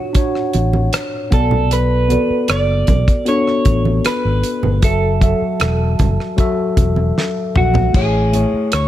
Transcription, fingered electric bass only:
0, 0, Header, 1, 3, 480
1, 0, Start_track
1, 0, Tempo, 778210
1, 1058, Time_signature, 4, 2, 24, 8
1, 5475, End_track
2, 0, Start_track
2, 0, Title_t, "Fingered electric bass"
2, 0, Program_c, 0, 33
2, 340, Note_on_c, 0, 33, 83
2, 542, Note_off_c, 0, 33, 0
2, 818, Note_on_c, 0, 35, 87
2, 1324, Note_off_c, 0, 35, 0
2, 1540, Note_on_c, 0, 30, 77
2, 1742, Note_off_c, 0, 30, 0
2, 1780, Note_on_c, 0, 35, 81
2, 1880, Note_off_c, 0, 35, 0
2, 2257, Note_on_c, 0, 33, 80
2, 2460, Note_off_c, 0, 33, 0
2, 2623, Note_on_c, 0, 32, 77
2, 2722, Note_off_c, 0, 32, 0
2, 2862, Note_on_c, 0, 31, 66
2, 2981, Note_off_c, 0, 31, 0
2, 2981, Note_on_c, 0, 30, 86
2, 3283, Note_off_c, 0, 30, 0
2, 3461, Note_on_c, 0, 28, 79
2, 3663, Note_off_c, 0, 28, 0
2, 3703, Note_on_c, 0, 30, 84
2, 3802, Note_off_c, 0, 30, 0
2, 4179, Note_on_c, 0, 28, 72
2, 4382, Note_off_c, 0, 28, 0
2, 4664, Note_on_c, 0, 34, 84
2, 4864, Note_off_c, 0, 34, 0
2, 4904, Note_on_c, 0, 33, 87
2, 5206, Note_off_c, 0, 33, 0
2, 5386, Note_on_c, 0, 38, 77
2, 5475, Note_off_c, 0, 38, 0
2, 5475, End_track
3, 0, Start_track
3, 0, Title_t, "Muted fingered electric bass strokes"
3, 1420, Note_on_c, 9, 29, 45
3, 1482, Note_off_c, 9, 29, 0
3, 2501, Note_on_c, 9, 29, 43
3, 2563, Note_off_c, 9, 29, 0
3, 3342, Note_on_c, 9, 29, 39
3, 3404, Note_off_c, 9, 29, 0
3, 5266, Note_on_c, 9, 29, 39
3, 5328, Note_off_c, 9, 29, 0
3, 5475, End_track
0, 0, End_of_file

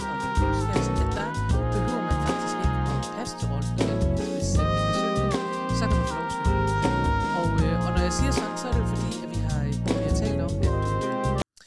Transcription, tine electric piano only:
0, 0, Header, 1, 2, 480
1, 0, Start_track
1, 0, Tempo, 759494
1, 957, Time_signature, 4, 2, 24, 8
1, 7217, End_track
2, 0, Start_track
2, 0, Title_t, "Tine electric piano"
2, 0, Program_c, 0, 4
2, 0, Control_c, 0, 64, 127
2, 0, Note_on_c, 0, 51, 56
2, 0, Note_on_c, 0, 55, 54
2, 0, Note_on_c, 0, 60, 58
2, 0, Note_on_c, 0, 65, 61
2, 0, Note_on_c, 0, 70, 64
2, 443, Note_off_c, 0, 51, 0
2, 449, Note_off_c, 0, 55, 0
2, 461, Note_off_c, 0, 65, 0
2, 465, Note_off_c, 0, 70, 0
2, 468, Note_on_c, 0, 51, 72
2, 470, Note_on_c, 0, 57, 65
2, 475, Note_on_c, 0, 61, 58
2, 476, Note_off_c, 0, 60, 0
2, 482, Note_on_c, 0, 66, 67
2, 484, Control_c, 0, 64, 0
2, 487, Note_on_c, 0, 71, 75
2, 595, Control_c, 0, 64, 127
2, 940, Note_on_c, 0, 53, 56
2, 948, Note_on_c, 0, 58, 56
2, 952, Note_off_c, 0, 51, 0
2, 953, Note_off_c, 0, 57, 0
2, 956, Note_off_c, 0, 61, 0
2, 960, Note_off_c, 0, 66, 0
2, 960, Note_on_c, 0, 62, 46
2, 962, Note_off_c, 0, 71, 0
2, 966, Control_c, 0, 64, 0
2, 971, Note_on_c, 0, 68, 62
2, 979, Note_on_c, 0, 72, 69
2, 1001, Note_on_c, 0, 63, 53
2, 1007, Note_off_c, 0, 62, 0
2, 1072, Control_c, 0, 64, 127
2, 2363, Note_off_c, 0, 53, 0
2, 2367, Note_off_c, 0, 58, 0
2, 2379, Note_off_c, 0, 68, 0
2, 2383, Note_off_c, 0, 72, 0
2, 2392, Note_on_c, 0, 54, 86
2, 2394, Note_off_c, 0, 63, 0
2, 2396, Note_on_c, 0, 59, 70
2, 2403, Note_on_c, 0, 64, 81
2, 2405, Control_c, 0, 64, 0
2, 2407, Note_on_c, 0, 69, 77
2, 2415, Note_on_c, 0, 71, 66
2, 2454, Note_off_c, 0, 71, 0
2, 2454, Note_on_c, 0, 73, 89
2, 2529, Control_c, 0, 64, 127
2, 2854, Note_on_c, 0, 53, 64
2, 2864, Note_on_c, 0, 58, 55
2, 2874, Note_off_c, 0, 54, 0
2, 2875, Note_on_c, 0, 63, 54
2, 2877, Note_off_c, 0, 59, 0
2, 2880, Note_off_c, 0, 64, 0
2, 2882, Note_off_c, 0, 69, 0
2, 2884, Control_c, 0, 64, 0
2, 2887, Note_on_c, 0, 56, 55
2, 2896, Note_on_c, 0, 70, 62
2, 2905, Note_off_c, 0, 73, 0
2, 2935, Note_off_c, 0, 70, 0
2, 2938, Note_on_c, 0, 72, 69
2, 2977, Control_c, 0, 64, 127
2, 4280, Note_off_c, 0, 53, 0
2, 4285, Note_off_c, 0, 58, 0
2, 4290, Note_off_c, 0, 63, 0
2, 4297, Note_off_c, 0, 56, 0
2, 4306, Note_on_c, 0, 51, 66
2, 4312, Note_on_c, 0, 56, 65
2, 4316, Note_on_c, 0, 61, 62
2, 4322, Note_off_c, 0, 72, 0
2, 4323, Note_on_c, 0, 66, 62
2, 4325, Control_c, 0, 64, 0
2, 4326, Note_on_c, 0, 59, 76
2, 4431, Control_c, 0, 64, 127
2, 4779, Note_on_c, 0, 53, 58
2, 4791, Note_off_c, 0, 51, 0
2, 4794, Note_off_c, 0, 56, 0
2, 4794, Note_on_c, 0, 58, 62
2, 4797, Note_off_c, 0, 61, 0
2, 4800, Note_off_c, 0, 66, 0
2, 4802, Note_off_c, 0, 59, 0
2, 4803, Note_on_c, 0, 63, 55
2, 4806, Control_c, 0, 64, 0
2, 4815, Note_on_c, 0, 68, 55
2, 4823, Note_on_c, 0, 72, 64
2, 4900, Control_c, 0, 64, 127
2, 6203, Note_off_c, 0, 53, 0
2, 6210, Note_off_c, 0, 58, 0
2, 6215, Note_off_c, 0, 63, 0
2, 6220, Note_off_c, 0, 68, 0
2, 6225, Note_off_c, 0, 72, 0
2, 6229, Note_on_c, 0, 54, 73
2, 6233, Note_on_c, 0, 59, 74
2, 6240, Note_on_c, 0, 64, 70
2, 6244, Note_on_c, 0, 69, 66
2, 6245, Control_c, 0, 64, 0
2, 6250, Note_on_c, 0, 71, 70
2, 6292, Note_off_c, 0, 71, 0
2, 6292, Note_on_c, 0, 73, 86
2, 6367, Control_c, 0, 64, 127
2, 6701, Note_on_c, 0, 67, 56
2, 6708, Note_on_c, 0, 60, 60
2, 6713, Note_off_c, 0, 54, 0
2, 6715, Note_off_c, 0, 59, 0
2, 6718, Note_off_c, 0, 64, 0
2, 6718, Note_on_c, 0, 65, 62
2, 6720, Note_off_c, 0, 69, 0
2, 6724, Control_c, 0, 64, 0
2, 6730, Note_on_c, 0, 70, 55
2, 6744, Note_off_c, 0, 73, 0
2, 6744, Note_on_c, 0, 74, 48
2, 6779, Note_off_c, 0, 74, 0
2, 6783, Note_on_c, 0, 75, 62
2, 6830, Control_c, 0, 64, 127
2, 7217, Note_off_c, 0, 60, 0
2, 7217, Note_off_c, 0, 65, 0
2, 7217, Note_off_c, 0, 67, 0
2, 7217, Note_off_c, 0, 70, 0
2, 7217, Note_off_c, 0, 75, 0
2, 7217, End_track
0, 0, End_of_file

